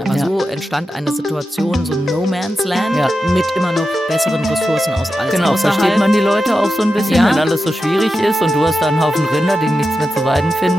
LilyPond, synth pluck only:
\new Staff \with { instrumentName = "Synth pluck" } { \time 4/4 \key c \major \tempo 4 = 89 g16 r16 g'16 r8. d'16 g'16 r16 g16 b16 g'16 b'16 r8 g'16 | a16 r16 a'16 r8. e'16 a'16 r16 a16 a16 a'16 c''16 r8 a'16 | g16 r16 e'16 r8. c'16 e'16 r16 g16 g16 e'16 g'16 r8 e'16 | a16 r16 a'16 r8. e'16 a'16 r16 a16 a16 a'16 c''16 r8 a'16 | }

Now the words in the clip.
Aber ja. so entstand eine Situation, so No Man's Land ja. mit immer noch besseren Ressourcen aus als genau, außerhalb. versteht man die Leute auch so ein bisschen, ja. wenn alles so schwierig ist und du hast da einen Haufen Rinder, die nichts mehr zu weiden finden.